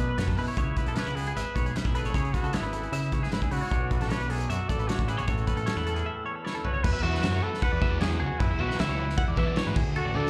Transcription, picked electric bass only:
0, 0, Header, 1, 2, 480
1, 0, Start_track
1, 0, Tempo, 390879
1, 705, Time_signature, 4, 2, 24, 8
1, 12647, End_track
2, 0, Start_track
2, 0, Title_t, "Picked electric bass"
2, 0, Program_c, 0, 34
2, 0, Note_on_c, 0, 47, 84
2, 138, Note_off_c, 0, 47, 0
2, 216, Note_on_c, 0, 42, 85
2, 421, Note_off_c, 0, 42, 0
2, 457, Note_on_c, 0, 47, 70
2, 561, Note_off_c, 0, 47, 0
2, 705, Note_on_c, 0, 37, 84
2, 1008, Note_off_c, 0, 37, 0
2, 1062, Note_on_c, 0, 35, 92
2, 1165, Note_off_c, 0, 35, 0
2, 1313, Note_on_c, 0, 37, 82
2, 1614, Note_off_c, 0, 37, 0
2, 1675, Note_on_c, 0, 32, 93
2, 1774, Note_off_c, 0, 32, 0
2, 1911, Note_on_c, 0, 35, 84
2, 2112, Note_off_c, 0, 35, 0
2, 2273, Note_on_c, 0, 35, 79
2, 2474, Note_off_c, 0, 35, 0
2, 2497, Note_on_c, 0, 32, 94
2, 2604, Note_off_c, 0, 32, 0
2, 2631, Note_on_c, 0, 49, 86
2, 2833, Note_off_c, 0, 49, 0
2, 2983, Note_on_c, 0, 37, 95
2, 3089, Note_off_c, 0, 37, 0
2, 3217, Note_on_c, 0, 32, 90
2, 3527, Note_off_c, 0, 32, 0
2, 3590, Note_on_c, 0, 49, 93
2, 3996, Note_off_c, 0, 49, 0
2, 4072, Note_on_c, 0, 32, 87
2, 4276, Note_off_c, 0, 32, 0
2, 4317, Note_on_c, 0, 49, 82
2, 4418, Note_off_c, 0, 49, 0
2, 4560, Note_on_c, 0, 35, 87
2, 4862, Note_off_c, 0, 35, 0
2, 4919, Note_on_c, 0, 33, 94
2, 5020, Note_off_c, 0, 33, 0
2, 5163, Note_on_c, 0, 35, 89
2, 5465, Note_off_c, 0, 35, 0
2, 5525, Note_on_c, 0, 42, 98
2, 5625, Note_off_c, 0, 42, 0
2, 5768, Note_on_c, 0, 33, 87
2, 5968, Note_off_c, 0, 33, 0
2, 6124, Note_on_c, 0, 33, 88
2, 6325, Note_off_c, 0, 33, 0
2, 6371, Note_on_c, 0, 35, 97
2, 6469, Note_off_c, 0, 35, 0
2, 6483, Note_on_c, 0, 33, 86
2, 6685, Note_off_c, 0, 33, 0
2, 6833, Note_on_c, 0, 33, 98
2, 6939, Note_off_c, 0, 33, 0
2, 7078, Note_on_c, 0, 40, 93
2, 7383, Note_off_c, 0, 40, 0
2, 8401, Note_on_c, 0, 40, 96
2, 8504, Note_off_c, 0, 40, 0
2, 8517, Note_on_c, 0, 35, 81
2, 8621, Note_off_c, 0, 35, 0
2, 8629, Note_on_c, 0, 40, 89
2, 8836, Note_off_c, 0, 40, 0
2, 8880, Note_on_c, 0, 42, 101
2, 9082, Note_off_c, 0, 42, 0
2, 9487, Note_on_c, 0, 40, 88
2, 9785, Note_off_c, 0, 40, 0
2, 9845, Note_on_c, 0, 40, 95
2, 10043, Note_off_c, 0, 40, 0
2, 10083, Note_on_c, 0, 37, 90
2, 10181, Note_off_c, 0, 37, 0
2, 10314, Note_on_c, 0, 42, 106
2, 10416, Note_off_c, 0, 42, 0
2, 10445, Note_on_c, 0, 40, 80
2, 10542, Note_off_c, 0, 40, 0
2, 10563, Note_on_c, 0, 35, 95
2, 10661, Note_off_c, 0, 35, 0
2, 10800, Note_on_c, 0, 37, 96
2, 11297, Note_off_c, 0, 37, 0
2, 11395, Note_on_c, 0, 40, 87
2, 11493, Note_off_c, 0, 40, 0
2, 11512, Note_on_c, 0, 52, 89
2, 11810, Note_off_c, 0, 52, 0
2, 11870, Note_on_c, 0, 44, 100
2, 11969, Note_off_c, 0, 44, 0
2, 11985, Note_on_c, 0, 38, 99
2, 12285, Note_off_c, 0, 38, 0
2, 12352, Note_on_c, 0, 33, 81
2, 12448, Note_off_c, 0, 33, 0
2, 12461, Note_on_c, 0, 38, 96
2, 12647, Note_off_c, 0, 38, 0
2, 12647, End_track
0, 0, End_of_file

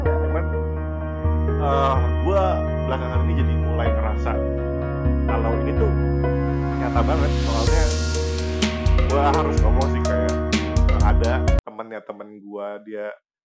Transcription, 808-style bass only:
0, 0, Header, 1, 2, 480
1, 0, Start_track
1, 0, Key_signature, -6, "minor"
1, 0, Tempo, 476190
1, 50, Time_signature, 4, 2, 24, 8
1, 11682, End_track
2, 0, Start_track
2, 0, Title_t, "808-style bass"
2, 0, Program_c, 0, 38
2, 52, Note_on_c, 0, 39, 102
2, 1211, Note_off_c, 0, 39, 0
2, 1251, Note_on_c, 0, 39, 101
2, 1942, Note_off_c, 0, 39, 0
2, 1971, Note_on_c, 0, 39, 105
2, 3131, Note_off_c, 0, 39, 0
2, 3171, Note_on_c, 0, 39, 103
2, 3401, Note_off_c, 0, 39, 0
2, 3411, Note_on_c, 0, 39, 105
2, 3871, Note_off_c, 0, 39, 0
2, 3890, Note_on_c, 0, 37, 98
2, 4731, Note_on_c, 0, 39, 96
2, 4746, Note_off_c, 0, 37, 0
2, 4910, Note_on_c, 0, 37, 99
2, 4926, Note_off_c, 0, 39, 0
2, 5082, Note_off_c, 0, 37, 0
2, 5091, Note_on_c, 0, 37, 102
2, 5782, Note_off_c, 0, 37, 0
2, 5811, Note_on_c, 0, 37, 102
2, 6970, Note_off_c, 0, 37, 0
2, 7011, Note_on_c, 0, 37, 101
2, 7241, Note_off_c, 0, 37, 0
2, 7251, Note_on_c, 0, 37, 102
2, 7712, Note_off_c, 0, 37, 0
2, 7731, Note_on_c, 0, 39, 109
2, 8890, Note_off_c, 0, 39, 0
2, 8928, Note_on_c, 0, 39, 102
2, 9621, Note_off_c, 0, 39, 0
2, 9651, Note_on_c, 0, 39, 110
2, 10811, Note_off_c, 0, 39, 0
2, 10847, Note_on_c, 0, 39, 106
2, 11079, Note_off_c, 0, 39, 0
2, 11090, Note_on_c, 0, 39, 110
2, 11551, Note_off_c, 0, 39, 0
2, 11570, Note_on_c, 0, 37, 102
2, 11682, Note_off_c, 0, 37, 0
2, 11682, End_track
0, 0, End_of_file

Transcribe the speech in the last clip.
Cuman uh, eh, gue belakangan ini jadi mulai ngerasa kalau ini tuh nyata banget. Soalnya gue harus ngomong sih kayak uh, ada temennya temen gue dia